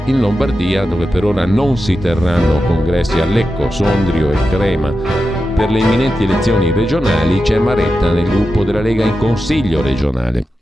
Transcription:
Already playing: sub bass G#1, cello section G#2, analog synth pad G#3 B3 D#4 G#4, french horn section B3 G#4, viola section B3, felt piano F#4 A#4 F#5 A#5, violin section G#4 D#5
0.41 taiko, reverse cymbal
1.64 taiko mid
1.89 taiko low-mid
2.13 taiko low
2.37 tuba E1, double bass section E1, sub bass E1, cello section E2, analog synth pad G3 B3 E4 B4, viola section G3, violin section B4 E5, french horn section B4, taiko, sub drop
2.62 tuba E1, double bass section E1, cello section E2, viola section G3, violin section G4 B4, taiko mid
2.87 french horn section E4, taiko mid
3.05 french horn section F#4
3.11 tuba E1, double bass section E1, cello section E2, viola section G3, felt piano G4 G5, violin section B4 E5
3.21 french horn section G4
3.36 tuba E1, double bass section E1, cello section E2, viola section G3, french horn section E4, violin section G4 B4, taiko mid
3.61 double bass section E1, tuba E1, cello section E2, viola section G3, violin section E4 G4
3.85 tuba E1, double bass section E1, cello section E2, viola section G3, french horn section D4, violin section B4 E5, taiko
4.05 french horn section E4
4.10 double bass section E1, tuba E1, cello section E2, viola section G3, violin section G4 B4
4.21 french horn section F#4
4.34 double bass section E1, tuba E1, cello section E2, viola section G3, french horn section G4, violin section B4 E5, taiko
4.59 double bass section E1, tuba E1, cello section E2, viola section G3, violin section G4 B4, taiko mid
4.84 french horn section G4, taiko mid
5.08 double bass section E1, tuba E1, cello section E2, viola section G3, violin section B4 E5
5.33 double bass section E1, tuba E1, cello section E2, viola section G3, french horn section E4, violin section G4 B4, taiko mid
5.58 double bass section E1, tuba E1, cello section E2, viola section G3, violin section E4 G4, felt piano A5
5.82 double bass section E1, tuba E1, cello section E2, viola section G3, violin section B4 E5, taiko
6.06 double bass section E1, tuba E1, cello section E2, viola section G3, violin section G4 B4
6.31 double bass section G#1, sub bass G#1, tuba G#1, cello section G#2, analog synth pad G#3 B3 D#4 B4, viola section G#3, french horn section B4, violin section B4 D#5, taiko
6.56 double bass section G#1, tuba G#1, cello section G#2, viola section G#3, violin section G#4 B4, taiko mid
6.80 french horn section B4, taiko mid
6.98 french horn section B4
7.05 double bass section G#1, tuba G#1, cello section G#2, viola section G#3, violin section B4 D#5
7.14 french horn section B4
7.29 double bass section G#1, tuba G#1, cello section G#2, viola section G#3, french horn section G#4, violin section G#4 B4, taiko mid
7.54 double bass section G#1, tuba G#1, cello section G#2, viola section G#3, violin section D#4 G#4
7.79 double bass section G#1, tuba G#1, cello section G#2, viola section G#3, violin section B4 D#5, taiko
8.03 double bass section G#1, tuba G#1, cello section G#2, viola section G#3, violin section G#4 B4
8.28 double bass section G#1, tuba G#1, cello section G#2, viola section G#3, french horn section F4, violin section B4 D#5, taiko
8.53 double bass section G#1, tuba G#1, cello section G#2, viola section G#3, violin section G#4 B4, taiko mid
8.77 french horn section D#4, taiko mid
9.01 double bass section G#1, tuba G#1, cello section G#2, viola section G#3, violin section B4 D#5
9.26 double bass section G#1, tuba G#1, cello section G#2, viola section G#3, violin section G#4 B4, taiko mid
9.51 double bass section G#1, tuba G#1, cello section G#2, viola section G#3, violin section D#4 G#4, taiko low-mid
9.75 double bass section G#1, tuba G#1, cello section G#2, viola section G#3, violin section B4 D#5, taiko high

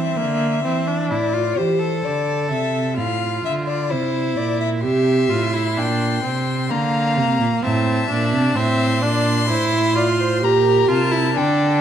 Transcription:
Already playing: cello E3, viola C4, violin E5
0.17 cello D3, viola A#3
0.64 cello E3, viola C4
0.88 viola D4
1.11 cello A2, viola E4, violin D5
1.34 viola F4
1.57 cello E3, viola G4, violin C5
1.80 viola A4
2.05 cello D3, violin D5
2.50 cello C3, violin E5
2.97 cello A2, viola F4, violin F5
3.45 cello D3, violin E5
3.67 violin D5
3.91 cello C3, viola E4, violin C5
4.37 cello A#2, violin D5
4.61 violin E5
4.84 cello C3, viola G4, violin E5 C6
5.30 cello A2, viola F4
5.54 viola E4
5.78 cello A#2, viola D4, violin G5
6.24 cello C3, viola C4
6.70 cello D3, viola A#3, violin F5 A#5
7.17 cello C3
7.40 cello A#2
7.63 cello A2, viola C4, violin E5 A5
8.10 cello A#2, viola D4
8.33 cello C3
8.56 cello A2, viola C4, violin E5 C6
9.03 cello A#2, viola D4, violin D5
9.49 cello A2, viola E4, violin C5
9.73 violin E5
9.96 viola F4, violin D5
10.20 violin C5
10.43 cello A#2, viola G4, violin A#4 A#5
10.89 cello C3, viola F4, violin A5
11.12 viola E4
11.35 cello D3, viola D4, violin A4 G5

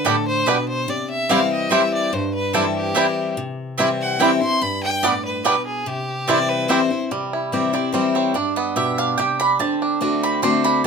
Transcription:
Already playing: steel-string acoustic guitar D3
0.05 steel-string acoustic guitar A2, five-string banjo G3 B3 D4, mandolin B3 G4 D5 G5, fiddle A4
0.28 fiddle C5
0.46 steel-string acoustic guitar B2, five-string banjo G3 B3 D4, mandolin B3 G4 D5 G5, fiddle B4
0.69 fiddle C5
0.88 steel-string acoustic guitar C3, fiddle D5
1.10 fiddle E5
1.29 steel-string acoustic guitar E3 G3 C4 E4, five-string banjo G3 C4 E4, mandolin C4 E4 C5 G5, fiddle F5
1.52 fiddle D#5
1.69 steel-string acoustic guitar E3 G3 C4 E4, five-string banjo G3 C4 E4, mandolin C4 E4 C5 G5, fiddle E5
1.94 fiddle D5
2.13 steel-string acoustic guitar G2, fiddle C5
2.35 fiddle B4
2.53 steel-string acoustic guitar E3 G3 C4 E4, five-string banjo G3 C4 E4, mandolin C4 E4 C5 G5, fiddle A4
2.76 fiddle G4
2.95 steel-string acoustic guitar E3 G3 C4 E4, five-string banjo G3 C4 E4, mandolin C4 E4 C5 G5
3.37 steel-string acoustic guitar C3
3.78 steel-string acoustic guitar E3 G3 C4 E4, five-string banjo G3 C4 E4, mandolin C4 E4 C5 G5
4.01 fiddle F#5
4.19 steel-string acoustic guitar E3 G3 C4 E4, five-string banjo G3 C4 E4, mandolin C4 E4 C5 G5, fiddle G5
4.41 steel-string acoustic guitar C4 E4, fiddle C6
4.61 steel-string acoustic guitar G2, fiddle B5
4.83 fiddle G5
5.03 steel-string acoustic guitar A2, five-string banjo G3 B3 D4, mandolin B3 G4 D5 G5, fiddle D5
5.25 fiddle B4
5.45 steel-string acoustic guitar B2, five-string banjo G3 B3 D4, mandolin B3 G4 D5 G5, fiddle B4
5.66 fiddle G#4
5.86 steel-string acoustic guitar C3, fiddle G4
6.27 steel-string acoustic guitar E3 G3 C4 E4, five-string banjo G3 C4 E4, mandolin C4 E4 C5 G5, fiddle D5
6.49 fiddle B4
6.68 steel-string acoustic guitar E3 G3 C4 E4, five-string banjo G3 C4 E4, mandolin C4 E4 C5 G5, fiddle C5
6.90 steel-string acoustic guitar C4 E4
7.11 steel-string acoustic guitar C3, five-string banjo G3
7.33 five-string banjo E4
7.52 steel-string acoustic guitar E3 G3 C4 E4, five-string banjo G4
7.73 five-string banjo C4, steel-string acoustic guitar C4 E4, mandolin D5
7.92 steel-string acoustic guitar E3 G3 C4 E4, five-string banjo G3, mandolin C5
8.15 five-string banjo C4, mandolin C#5
8.34 steel-string acoustic guitar G2, five-string banjo D4, mandolin D5
8.56 five-string banjo B3, mandolin D#5
8.76 steel-string acoustic guitar B2, five-string banjo G4, mandolin E5
8.98 five-string banjo D4, mandolin F5
9.18 steel-string acoustic guitar C3, five-string banjo G4, mandolin G5
9.40 five-string banjo D4, mandolin B5
9.59 steel-string acoustic guitar D3, five-string banjo C4, mandolin A5
9.82 five-string banjo D4
10.01 steel-string acoustic guitar D3 A3 C4 F#4, five-string banjo D4
10.23 five-string banjo C4, mandolin B5
10.42 steel-string acoustic guitar D3 A3 C4 F#4, five-string banjo D4, mandolin C6
10.64 five-string banjo D4, mandolin B5

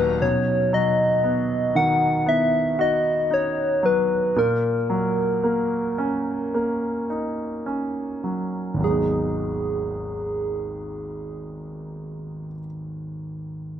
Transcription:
Already playing: grand piano D#1 D#2 A#2 F#3 D#4, string section A#2 D#3 D#4 A#5, clean electric guitar F#3 D#4, soft synth lead B4
0.22 grand piano B2, soft synth lead C#5
0.73 grand piano F#3, soft synth lead D#5
1.23 grand piano B3
1.75 grand piano D#3, soft synth lead F#5
2.26 grand piano B3, soft synth lead E5
2.79 grand piano F#4, soft synth lead D#5
3.31 grand piano D#4, soft synth lead C#5
3.83 grand piano F#3, soft synth lead B4
4.36 grand piano A#2, soft synth lead A#4
4.90 grand piano F#3
5.44 grand piano A#3
5.98 grand piano C#4
6.54 grand piano A#3
7.10 grand piano D#4
7.66 grand piano C#4
8.24 grand piano F#3
8.74 grand piano G#1 D#2
8.81 grand piano F#3 G#3, soft synth lead G#4
8.87 grand piano B3 D#4

